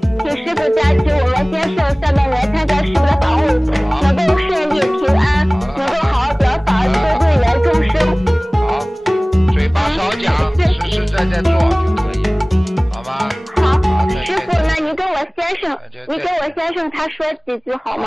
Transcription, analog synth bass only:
0.83 1.30 D#2 medium
1.36 1.46 D#1 medium
1.89 1.99 G#1 medium
2.05 2.12 D#2 medium
2.16 2.89 G#1 medium
2.95 3.42 D#2 medium
3.48 3.66 B1 medium
3.64 3.95 G#1 loud
4.02 4.12 D#2 medium
5.08 5.54 D#2 medium
5.61 5.71 D#1 loud
6.14 6.24 B1 medium
6.30 6.36 G#1 medium
6.41 7.14 G#1 medium
7.20 7.67 D#2 medium
7.73 7.90 B1 medium
7.89 8.20 G#1 loud
8.26 8.36 D#2 medium
9.32 9.79 D#2 medium
9.86 9.96 D#1 medium
10.39 10.49 G#1 medium
10.54 10.61 D#2 medium
10.65 11.38 G#1 medium
11.44 11.91 D#2 medium
11.98 12.08 G#1 medium
12.14 12.45 G#1 loud
12.51 12.61 D#2 medium
13.57 14.04 D#2 medium
14.10 14.20 D#1 medium
14.63 14.73 G#1 medium

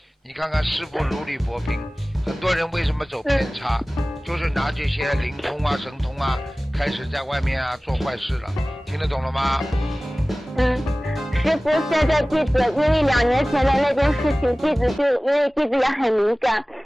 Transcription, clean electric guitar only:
1.68 1.86 D4 medium
1.68 1.87 G#4 medium
1.68 1.87 C5 medium
3.97 4.16 D4 medium
3.97 4.17 G#4 medium
3.97 4.17 C5 medium
5.01 5.20 D4 medium
5.01 5.20 G#4 medium
5.01 5.20 C5 medium
6.27 6.50 G4 medium
6.27 6.50 C#5 medium
6.27 6.51 F5 medium
8.56 8.79 G4 medium
8.56 8.80 C#5 medium
8.56 8.80 F5 medium
9.60 9.72 G4 medium
9.60 9.73 C#5 medium
9.60 9.74 F5 medium
9.72 9.94 D4 medium
9.72 9.95 G#4 medium
9.72 9.95 C5 medium
10.86 11.01 D4 medium
10.86 11.02 G#4 medium
10.86 11.02 C5 medium
11.04 11.18 D4 medium
11.04 11.17 G#4 medium
11.04 11.17 D5 medium
11.73 11.91 D4 loud
11.73 11.91 G#4 medium
11.73 11.92 D5 loud
12.01 12.23 D4 medium
12.01 12.24 G#4 medium
12.01 12.24 C5 medium
13.15 13.30 D4 medium
13.15 13.31 G#4 medium
13.15 13.31 C5 medium
13.33 13.47 D4 medium
13.33 13.46 G#4 medium
13.33 13.46 C5 medium
14.19 14.32 D4 medium
14.19 14.30 G#4 medium
14.19 14.30 D5 medium
14.30 14.49 G4 medium
14.30 14.49 C#5 medium
14.30 14.49 F5 loud

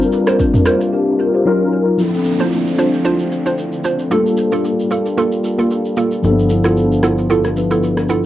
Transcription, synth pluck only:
0.27 0.40 F4 medium
0.27 0.40 A#4 medium
0.27 0.40 C5 medium
0.66 0.81 F4 medium
0.66 0.81 A#4 medium
0.66 0.81 C5 medium
2.40 2.76 D4 medium
2.40 2.76 F4 medium
2.40 2.76 C5 medium
2.78 3.03 D4 medium
2.78 3.03 F4 medium
2.78 3.03 C5 medium
3.05 3.43 D4 medium
3.05 3.43 F4 medium
3.05 3.43 C5 medium
3.46 3.59 D4 medium
3.46 3.59 F4 medium
3.46 3.59 C5 medium
3.84 4.00 D4 medium
3.84 4.00 F4 medium
3.84 4.00 C5 medium
4.11 4.26 A#3 medium
4.11 4.26 F4 medium
4.11 4.27 A4 loud
4.52 4.65 A#3 medium
4.52 4.65 F4 medium
4.52 4.65 A4 medium
4.91 5.06 A#3 medium
4.91 5.06 F4 medium
4.91 5.06 A4 medium
5.17 5.33 A#3 medium
5.17 5.33 F4 medium
5.17 5.33 A4 loud
5.58 5.71 A#3 medium
5.58 5.71 F4 medium
5.58 5.71 A4 medium
5.97 6.12 A#3 medium
5.97 6.12 F4 medium
5.97 6.12 A4 medium
6.65 7.00 B3 medium
6.65 7.01 E4 medium
6.65 7.01 F4 medium
6.65 7.01 A4 medium
7.03 7.28 B3 medium
7.03 7.28 E4 medium
7.03 7.28 F4 medium
7.03 7.28 A4 medium
7.30 7.68 B3 medium
7.30 7.68 E4 medium
7.30 7.68 F4 medium
7.30 7.68 A4 loud
7.71 7.83 B3 medium
7.71 7.84 E4 medium
7.71 7.84 F4 medium
7.71 7.84 A4 medium
8.09 8.25 B3 medium
8.09 8.25 E4 medium
8.09 8.25 F4 medium
8.09 8.25 A4 medium

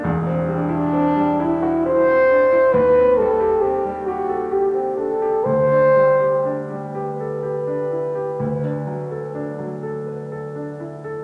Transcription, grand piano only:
0.03 2.70 E1 medium
0.03 2.70 E2 medium
0.27 0.62 C4 medium
0.47 0.84 G3 medium
0.69 1.07 E4 medium
0.93 1.31 C4 medium
1.16 1.54 G3 medium
1.40 1.78 E4 medium
1.63 1.86 F#4 medium
1.86 2.22 E4 medium
2.08 2.44 C4 medium
2.31 2.53 D4 medium
2.52 2.74 E4 medium
2.74 5.42 D#2 medium
2.96 3.31 C4 medium
3.19 3.53 G3 medium
3.40 3.75 G4 medium
3.62 3.98 C4 medium
3.85 4.21 G3 medium
4.08 4.44 G4 medium
4.29 4.52 A4 soft
4.52 4.89 G4 soft
4.74 5.12 C4 soft
4.98 5.22 D4 soft
5.22 5.47 G4 medium
5.46 8.35 D2 medium
5.71 6.11 D4 soft
5.96 6.35 G3 soft
6.20 6.60 G4 soft
6.45 6.85 D4 soft
6.70 7.10 G3 soft
6.95 7.34 G4 soft
7.20 7.44 A4 soft
7.43 7.82 G4 soft
7.67 8.06 D4 soft
7.92 8.16 E4 soft
8.15 8.40 G4 soft
8.40 11.23 D2 medium
8.64 9.03 D4 soft
8.87 9.26 F#3 soft
9.11 9.50 A4 soft
9.35 9.74 D4 soft
9.59 9.98 F#3 soft
9.83 10.22 A4 soft
10.06 10.31 B4 soft
10.32 10.70 A4 soft
10.55 10.94 D4 soft
10.80 11.04 E4 soft
11.04 11.23 A4 soft

